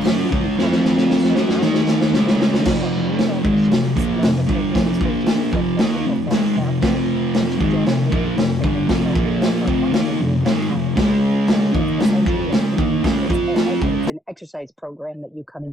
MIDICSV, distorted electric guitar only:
0, 0, Header, 1, 2, 480
1, 0, Start_track
1, 0, Key_signature, -4, "minor"
1, 0, Tempo, 519031
1, 544, Time_signature, 4, 2, 24, 8
1, 13039, End_track
2, 0, Start_track
2, 0, Title_t, "Distorted electric guitar"
2, 0, Program_c, 0, 30
2, 32, Note_on_c, 0, 54, 86
2, 39, Note_on_c, 0, 61, 84
2, 43, Note_on_c, 0, 66, 95
2, 274, Note_off_c, 0, 54, 0
2, 278, Note_on_c, 0, 49, 93
2, 284, Note_off_c, 0, 61, 0
2, 286, Note_off_c, 0, 66, 0
2, 289, Note_on_c, 0, 56, 101
2, 294, Note_on_c, 0, 61, 100
2, 524, Note_off_c, 0, 49, 0
2, 530, Note_off_c, 0, 56, 0
2, 532, Note_off_c, 0, 61, 0
2, 539, Note_on_c, 0, 53, 90
2, 546, Note_on_c, 0, 60, 100
2, 549, Note_on_c, 0, 65, 100
2, 1250, Note_off_c, 0, 53, 0
2, 1254, Note_on_c, 0, 54, 86
2, 1255, Note_off_c, 0, 60, 0
2, 1259, Note_on_c, 0, 61, 94
2, 1260, Note_off_c, 0, 65, 0
2, 1269, Note_on_c, 0, 66, 99
2, 1492, Note_off_c, 0, 54, 0
2, 1494, Note_off_c, 0, 61, 0
2, 1496, Note_on_c, 0, 51, 91
2, 1500, Note_off_c, 0, 66, 0
2, 1504, Note_on_c, 0, 58, 100
2, 1517, Note_on_c, 0, 63, 107
2, 1974, Note_off_c, 0, 51, 0
2, 1978, Note_off_c, 0, 58, 0
2, 1984, Note_off_c, 0, 63, 0
2, 1986, Note_on_c, 0, 49, 85
2, 1995, Note_on_c, 0, 56, 86
2, 2001, Note_on_c, 0, 61, 101
2, 2448, Note_off_c, 0, 49, 0
2, 2448, Note_on_c, 0, 41, 91
2, 2452, Note_on_c, 0, 48, 95
2, 2454, Note_off_c, 0, 56, 0
2, 2458, Note_on_c, 0, 53, 100
2, 2467, Note_off_c, 0, 61, 0
2, 3171, Note_off_c, 0, 41, 0
2, 3173, Note_off_c, 0, 48, 0
2, 3175, Note_on_c, 0, 44, 96
2, 3176, Note_off_c, 0, 53, 0
2, 3185, Note_on_c, 0, 51, 98
2, 3189, Note_on_c, 0, 56, 100
2, 3411, Note_off_c, 0, 44, 0
2, 3414, Note_on_c, 0, 41, 65
2, 3418, Note_off_c, 0, 51, 0
2, 3421, Note_off_c, 0, 56, 0
2, 3422, Note_on_c, 0, 48, 74
2, 3613, Note_off_c, 0, 41, 0
2, 3617, Note_off_c, 0, 48, 0
2, 3661, Note_on_c, 0, 46, 84
2, 3665, Note_on_c, 0, 53, 93
2, 3673, Note_on_c, 0, 58, 100
2, 3898, Note_off_c, 0, 46, 0
2, 3900, Note_off_c, 0, 53, 0
2, 3904, Note_off_c, 0, 58, 0
2, 3909, Note_on_c, 0, 41, 57
2, 3909, Note_on_c, 0, 48, 64
2, 4101, Note_off_c, 0, 41, 0
2, 4101, Note_off_c, 0, 48, 0
2, 4135, Note_on_c, 0, 43, 87
2, 4145, Note_on_c, 0, 50, 89
2, 4153, Note_on_c, 0, 55, 110
2, 4375, Note_off_c, 0, 43, 0
2, 4380, Note_off_c, 0, 50, 0
2, 4384, Note_off_c, 0, 55, 0
2, 4390, Note_on_c, 0, 41, 86
2, 4400, Note_on_c, 0, 48, 86
2, 4407, Note_on_c, 0, 53, 85
2, 4623, Note_off_c, 0, 41, 0
2, 4623, Note_off_c, 0, 48, 0
2, 4623, Note_off_c, 0, 53, 0
2, 4626, Note_on_c, 0, 46, 83
2, 4634, Note_on_c, 0, 53, 96
2, 4646, Note_on_c, 0, 58, 100
2, 5102, Note_off_c, 0, 46, 0
2, 5104, Note_on_c, 0, 41, 93
2, 5106, Note_off_c, 0, 53, 0
2, 5112, Note_off_c, 0, 58, 0
2, 5118, Note_on_c, 0, 48, 95
2, 5124, Note_on_c, 0, 53, 91
2, 5341, Note_off_c, 0, 41, 0
2, 5347, Note_off_c, 0, 48, 0
2, 5350, Note_off_c, 0, 53, 0
2, 5356, Note_on_c, 0, 51, 91
2, 5364, Note_on_c, 0, 58, 96
2, 5370, Note_on_c, 0, 63, 105
2, 5587, Note_off_c, 0, 51, 0
2, 5591, Note_off_c, 0, 58, 0
2, 5594, Note_off_c, 0, 63, 0
2, 5595, Note_on_c, 0, 41, 66
2, 5605, Note_on_c, 0, 48, 66
2, 5786, Note_off_c, 0, 41, 0
2, 5790, Note_off_c, 0, 48, 0
2, 5833, Note_on_c, 0, 44, 75
2, 5837, Note_on_c, 0, 51, 80
2, 5851, Note_on_c, 0, 56, 97
2, 6060, Note_off_c, 0, 44, 0
2, 6062, Note_off_c, 0, 51, 0
2, 6063, Note_on_c, 0, 41, 62
2, 6065, Note_on_c, 0, 48, 74
2, 6075, Note_off_c, 0, 56, 0
2, 6260, Note_off_c, 0, 41, 0
2, 6261, Note_off_c, 0, 48, 0
2, 6298, Note_on_c, 0, 41, 93
2, 6306, Note_on_c, 0, 48, 91
2, 6306, Note_on_c, 0, 53, 101
2, 7017, Note_off_c, 0, 41, 0
2, 7021, Note_on_c, 0, 44, 93
2, 7023, Note_off_c, 0, 48, 0
2, 7023, Note_off_c, 0, 53, 0
2, 7029, Note_on_c, 0, 51, 98
2, 7033, Note_on_c, 0, 56, 98
2, 7260, Note_off_c, 0, 44, 0
2, 7264, Note_off_c, 0, 51, 0
2, 7266, Note_off_c, 0, 56, 0
2, 7267, Note_on_c, 0, 41, 58
2, 7274, Note_on_c, 0, 48, 70
2, 7462, Note_off_c, 0, 41, 0
2, 7466, Note_off_c, 0, 48, 0
2, 7487, Note_on_c, 0, 46, 95
2, 7501, Note_on_c, 0, 53, 89
2, 7505, Note_on_c, 0, 58, 102
2, 7727, Note_on_c, 0, 41, 59
2, 7733, Note_off_c, 0, 46, 0
2, 7739, Note_on_c, 0, 48, 76
2, 7740, Note_off_c, 0, 53, 0
2, 7742, Note_off_c, 0, 58, 0
2, 7932, Note_off_c, 0, 41, 0
2, 7938, Note_off_c, 0, 48, 0
2, 7979, Note_on_c, 0, 43, 90
2, 7989, Note_on_c, 0, 50, 94
2, 7995, Note_on_c, 0, 55, 101
2, 8204, Note_off_c, 0, 43, 0
2, 8208, Note_on_c, 0, 41, 87
2, 8214, Note_off_c, 0, 50, 0
2, 8218, Note_on_c, 0, 48, 93
2, 8219, Note_off_c, 0, 55, 0
2, 8223, Note_on_c, 0, 53, 95
2, 8452, Note_off_c, 0, 53, 0
2, 8454, Note_off_c, 0, 41, 0
2, 8454, Note_off_c, 0, 48, 0
2, 8457, Note_on_c, 0, 46, 83
2, 8463, Note_on_c, 0, 53, 97
2, 8468, Note_on_c, 0, 58, 98
2, 8925, Note_on_c, 0, 41, 82
2, 8927, Note_off_c, 0, 46, 0
2, 8931, Note_on_c, 0, 48, 94
2, 8932, Note_off_c, 0, 53, 0
2, 8943, Note_on_c, 0, 53, 106
2, 8944, Note_off_c, 0, 58, 0
2, 9172, Note_off_c, 0, 41, 0
2, 9173, Note_off_c, 0, 48, 0
2, 9176, Note_on_c, 0, 51, 85
2, 9178, Note_off_c, 0, 53, 0
2, 9182, Note_on_c, 0, 58, 101
2, 9183, Note_on_c, 0, 63, 97
2, 9417, Note_off_c, 0, 51, 0
2, 9420, Note_off_c, 0, 58, 0
2, 9421, Note_off_c, 0, 63, 0
2, 9428, Note_on_c, 0, 41, 66
2, 9440, Note_on_c, 0, 48, 75
2, 9622, Note_off_c, 0, 41, 0
2, 9629, Note_off_c, 0, 48, 0
2, 9674, Note_on_c, 0, 44, 82
2, 9681, Note_on_c, 0, 51, 83
2, 9690, Note_on_c, 0, 56, 97
2, 9895, Note_off_c, 0, 44, 0
2, 9898, Note_on_c, 0, 41, 60
2, 9900, Note_off_c, 0, 51, 0
2, 9904, Note_on_c, 0, 48, 67
2, 9914, Note_off_c, 0, 56, 0
2, 10097, Note_off_c, 0, 41, 0
2, 10100, Note_off_c, 0, 48, 0
2, 10131, Note_on_c, 0, 49, 87
2, 10138, Note_on_c, 0, 56, 98
2, 10147, Note_on_c, 0, 61, 87
2, 10844, Note_off_c, 0, 49, 0
2, 10847, Note_on_c, 0, 51, 88
2, 10853, Note_off_c, 0, 56, 0
2, 10857, Note_on_c, 0, 58, 89
2, 10859, Note_off_c, 0, 61, 0
2, 10863, Note_on_c, 0, 63, 98
2, 11091, Note_off_c, 0, 51, 0
2, 11096, Note_off_c, 0, 58, 0
2, 11099, Note_off_c, 0, 63, 0
2, 11102, Note_on_c, 0, 49, 66
2, 11108, Note_on_c, 0, 56, 65
2, 11298, Note_off_c, 0, 49, 0
2, 11301, Note_off_c, 0, 56, 0
2, 11330, Note_on_c, 0, 53, 89
2, 11342, Note_on_c, 0, 60, 93
2, 11351, Note_on_c, 0, 65, 98
2, 11572, Note_off_c, 0, 53, 0
2, 11573, Note_off_c, 0, 60, 0
2, 11577, Note_on_c, 0, 56, 60
2, 11578, Note_on_c, 0, 49, 61
2, 11583, Note_off_c, 0, 65, 0
2, 11775, Note_off_c, 0, 56, 0
2, 11776, Note_off_c, 0, 49, 0
2, 11808, Note_on_c, 0, 51, 93
2, 11815, Note_on_c, 0, 58, 94
2, 11820, Note_on_c, 0, 63, 103
2, 12043, Note_off_c, 0, 51, 0
2, 12047, Note_on_c, 0, 49, 85
2, 12053, Note_off_c, 0, 58, 0
2, 12056, Note_on_c, 0, 56, 91
2, 12057, Note_off_c, 0, 63, 0
2, 12064, Note_on_c, 0, 61, 98
2, 12276, Note_off_c, 0, 49, 0
2, 12279, Note_on_c, 0, 53, 83
2, 12283, Note_off_c, 0, 56, 0
2, 12286, Note_on_c, 0, 60, 90
2, 12294, Note_off_c, 0, 61, 0
2, 12298, Note_on_c, 0, 65, 103
2, 12766, Note_off_c, 0, 53, 0
2, 12769, Note_off_c, 0, 60, 0
2, 12770, Note_on_c, 0, 49, 96
2, 12775, Note_off_c, 0, 65, 0
2, 12778, Note_on_c, 0, 56, 100
2, 12784, Note_on_c, 0, 61, 114
2, 13003, Note_off_c, 0, 49, 0
2, 13007, Note_on_c, 0, 46, 88
2, 13013, Note_off_c, 0, 56, 0
2, 13017, Note_off_c, 0, 61, 0
2, 13039, Note_off_c, 0, 46, 0
2, 13039, End_track
0, 0, End_of_file